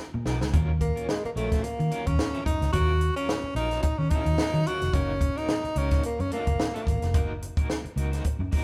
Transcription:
0.14 fingered electric bass A#2, muted clean electric guitar stroke
0.26 fingered electric bass B1, clean electric guitar F3 B3 D#4 A#4, snare
0.41 fingered electric bass C#2, muted clean electric guitar stroke, snare
0.53 fingered electric bass D#2, clean electric guitar F#3 C#4 F4 A#4, kick, closed hi-hat
0.81 tenor saxophone A#3, muted clean electric guitar stroke, kick, closed hi-hat
0.96 clean electric guitar F#3 C#4 F4 A#4, closed hi-hat
1.09 tenor saxophone G#3, muted clean electric guitar stroke, snare
1.24 tenor saxophone A#3, muted clean electric guitar stroke, muted fingered electric bass stroke, closed hi-hat
1.36 fingered electric bass A#1, clean electric guitar F#3 C#4 F4 A#4, tenor saxophone A3, closed hi-hat
1.52 clean electric guitar F#3 C#4 F4 C5, kick, snare, closed hi-hat
1.63 tenor saxophone A#3, muted fingered electric bass stroke, closed hi-hat
1.79 fingered electric bass D#3, muted clean electric guitar stroke, closed hi-hat
1.91 clean electric guitar F#3 C#4 F4 A#4, closed hi-hat
2.06 fingered electric bass D#2, tenor saxophone C#4, muted clean electric guitar stroke, kick, closed hi-hat
2.19 muted clean electric guitar stroke, snare
2.34 clean electric guitar F#3 C#4 F4 A#4, closed hi-hat
2.46 fingered electric bass F#2, tenor saxophone D#4, muted clean electric guitar stroke, kick, closed hi-hat
2.61 fingered electric bass C#2, muted clean electric guitar stroke, snare, closed hi-hat
2.72 fingered electric bass D#2, clean electric guitar F#3 C#4 F4 A#4, tenor saxophone F#4, kick, closed hi-hat
3.01 muted clean electric guitar stroke, closed hi-hat
3.16 clean electric guitar F#3 C#4 F4 A#4, tenor saxophone C#4, closed hi-hat
3.29 muted clean electric guitar stroke, snare
3.44 muted fingered electric bass stroke, muted clean electric guitar stroke
3.55 fingered electric bass A#1, clean electric guitar F#3 C#4 F4 A#4, tenor saxophone D#4, closed hi-hat
3.71 clean electric guitar F#3 C#4 F4 C5, snare, closed hi-hat
3.83 tenor saxophone D#4, muted fingered electric bass stroke, kick, closed hi-hat
3.98 fingered electric bass D#3, tenor saxophone C#4, muted clean electric guitar stroke
4.10 clean electric guitar F#3 C#4 F4, tenor saxophone D#4, kick, closed hi-hat
4.14 clean electric guitar A#4
4.26 fingered electric bass D#2, muted clean electric guitar stroke, closed hi-hat
4.38 clean electric guitar F#3 C#4 F4 A#4, snare
4.54 fingered electric bass D#3, muted clean electric guitar stroke, closed hi-hat
4.66 clean electric guitar F#3 C#4 F4 A#4, tenor saxophone F#4, closed hi-hat
4.81 fingered electric bass F1, muted clean electric guitar stroke, snare, closed hi-hat
4.93 fingered electric bass F#1, clean electric guitar A#3 D#4 F#4 A#4, tenor saxophone C#4, kick, closed hi-hat
5.21 muted clean electric guitar stroke, kick, closed hi-hat
5.36 clean electric guitar A#3 D#4 F#4 A#4, tenor saxophone D#4, closed hi-hat
5.48 muted clean electric guitar stroke, snare
5.63 muted clean electric guitar stroke, muted fingered electric bass stroke, closed hi-hat
5.75 fingered electric bass C#2, clean electric guitar A#3 D#4 F#4 A#4, tenor saxophone C#4, closed hi-hat
5.91 clean electric guitar A#3 D#4, kick, snare, closed hi-hat
6.03 tenor saxophone A#3, muted fingered electric bass stroke, closed hi-hat
6.19 fingered electric bass F#2, tenor saxophone C#4, muted clean electric guitar stroke, closed hi-hat
6.31 clean electric guitar A#3 D#4 F#4 A#4, tenor saxophone A#3, closed hi-hat
6.46 fingered electric bass F#1, muted clean electric guitar stroke, kick, closed hi-hat
6.59 muted clean electric guitar stroke, snare
6.74 tenor saxophone A#3, clean electric guitar A#3 D#4 F#4 A#4, closed hi-hat
6.86 fingered electric bass G#1, muted clean electric guitar stroke, kick, closed hi-hat
7.02 fingered electric bass F1, muted clean electric guitar stroke, snare, closed hi-hat
7.14 fingered electric bass F#1, clean electric guitar A#3 D#4 F#4 A#4, kick, closed hi-hat
7.42 muted clean electric guitar stroke, closed hi-hat
7.57 clean electric guitar A#3 D#4 F#4 A#4, kick, closed hi-hat
7.69 muted clean electric guitar stroke, snare
7.84 muted clean electric guitar stroke, muted fingered electric bass stroke, closed hi-hat
7.96 fingered electric bass C#2, clean electric guitar A#3 D#4 F#4 A#4, closed hi-hat
8.12 clean electric guitar A#3 D#4 C5, snare, closed hi-hat
8.24 muted fingered electric bass stroke, kick, closed hi-hat
8.39 fingered electric bass F#2, muted clean electric guitar stroke
8.52 clean electric guitar A#3 D#4 F#4 A#4, kick, open hi-hat

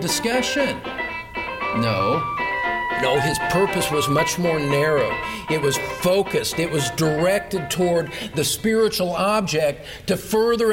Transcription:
Already playing: fingered electric bass C2
0.08 clean electric guitar D4, kick, snare, low agogo, shekere
0.23 shekere
0.31 fingered electric bass E2, nylon-string guitar C4 D4 G4, clean electric guitar E4, snare, low conga, shekere
0.47 clean electric guitar C5
0.58 fingered electric bass A1, nylon-string guitar E3 C4 E4, clean electric guitar E4, kick, snare, low agogo, shekere
0.74 shekere
0.84 clean electric guitar C4, nylon-string guitar E4, snare, high conga, shekere
0.98 fingered electric bass A2, clean electric guitar E5, snare, low agogo
1.09 clean electric guitar E4, kick, shekere
1.25 high conga
1.35 fingered electric bass B1, clean electric guitar E4, nylon-string guitar E4, snare, low conga, low agogo, shekere
1.40 nylon-string guitar C4
1.49 clean electric guitar C5, high conga
1.61 fingered electric bass C2, nylon-string guitar E3 C4 D4 G4, clean electric guitar E4, clarinet D6, kick, snare, low agogo, shekere
1.76 clean electric guitar C5, high conga
1.88 nylon-string guitar D4 G4, clean electric guitar E4, shekere
1.92 nylon-string guitar C4
2.00 fingered electric bass E2, clarinet D6
2.11 kick, snare, low agogo, shekere
2.26 shekere
2.36 fingered electric bass C#2, clean electric guitar E4, nylon-string guitar G4, clarinet B5, snare, shekere
2.41 nylon-string guitar C4 D4
2.53 clean electric guitar C5
2.63 fingered electric bass D2, nylon-string guitar F3 A3 E4, clean electric guitar F4, kick, snare, low agogo, shekere
2.78 shekere
2.90 nylon-string guitar A3 E4, clean electric guitar F4, snare, high conga, shekere
3.03 fingered electric bass G2, clean electric guitar F5, snare, low agogo
3.15 clean electric guitar F4, clarinet A5, kick, shekere
3.29 high conga
3.41 fingered electric bass B1, nylon-string guitar E4, clean electric guitar F4, snare, low conga, low agogo, shekere
3.46 nylon-string guitar A3
3.55 clean electric guitar E5, high conga
3.67 fingered electric bass C2, nylon-string guitar E3 C4 D4 G4, clean electric guitar E4, clarinet G5, kick, snare, low agogo, shekere
3.81 clean electric guitar C5, low conga
3.92 nylon-string guitar C4 D4 G4, clean electric guitar E4, clarinet D6, shekere
4.06 fingered electric bass C2, shekere
4.18 clean electric guitar E4, clarinet B5, kick, snare, low agogo, shekere
4.33 shekere
4.44 fingered electric bass B1, nylon-string guitar C4 D4 G4, clean electric guitar E4, clarinet C6, snare, high conga, low conga, shekere
4.58 clean electric guitar C5, shekere
4.69 fingered electric bass A1, nylon-string guitar E3 C4 E4, clean electric guitar E4, kick, snare, low agogo, shekere
4.85 shekere
4.97 nylon-string guitar C4 E4, clean electric guitar E4, snare, high conga, shekere
5.10 fingered electric bass A2, clean electric guitar E5, snare, low agogo, shekere
5.22 clean electric guitar E4, kick, shekere
5.37 shekere
5.48 fingered electric bass G1, nylon-string guitar C4 E4, clean electric guitar E4, snare, low conga, low agogo, shekere
5.62 clean electric guitar C5, high conga, shekere
5.74 fingered electric bass C2, nylon-string guitar E3 C4 D4 G4, clean electric guitar E4, kick, snare, low agogo, shekere
5.90 clean electric guitar C5, high conga
5.99 fingered electric bass G2, nylon-string guitar C4 D4 G4, clean electric guitar E4, low conga
6.25 clean electric guitar E4, kick, snare, low conga, low agogo, shekere
6.51 nylon-string guitar C4 D4 G4, clean electric guitar E4, snare, low conga, shekere
6.67 fingered electric bass G2, clean electric guitar C5
6.76 fingered electric bass D2, nylon-string guitar F3, clean electric guitar F4, kick, snare, high conga, low agogo, shekere
6.80 nylon-string guitar E4, muted nylon-string guitar stroke
7.02 nylon-string guitar E4, clean electric guitar F4, snare, shekere
7.07 nylon-string guitar A3
7.17 fingered electric bass F2, clean electric guitar F5, snare, high conga, low agogo, shekere
7.29 fingered electric bass D3, clean electric guitar F4, kick, shekere
7.54 fingered electric bass D2, nylon-string guitar A3 E4, clean electric guitar F4, snare, high conga, low conga, low agogo, shekere
7.70 clean electric guitar E5
7.80 fingered electric bass C2, nylon-string guitar E3 C4 D4, clean electric guitar E4, kick, snare, low agogo, shekere
7.84 nylon-string guitar G4
7.95 clean electric guitar C5, high conga
8.06 fingered electric bass G2, nylon-string guitar D4 G4, clean electric guitar E4, low conga
8.11 nylon-string guitar C4
8.32 clean electric guitar E4, kick, snare, low conga, low agogo, shekere
8.58 nylon-string guitar D4 G4, clean electric guitar E4, snare, low conga, shekere
8.63 nylon-string guitar C4
8.73 fingered electric bass E2, clean electric guitar C5, high conga
8.84 fingered electric bass A1, nylon-string guitar E3 C4 E4, clean electric guitar E4, kick, snare, high conga, low agogo, shekere
9.10 nylon-string guitar E4, clean electric guitar E4, snare, shekere
9.14 nylon-string guitar C4
9.25 fingered electric bass C2, clean electric guitar E5, snare, high conga, low agogo, shekere
9.37 fingered electric bass A2, clean electric guitar E4, kick, shekere
9.62 nylon-string guitar C4 E4, clean electric guitar E4, snare, high conga, low conga, low agogo, shekere
9.76 muted clean electric guitar stroke

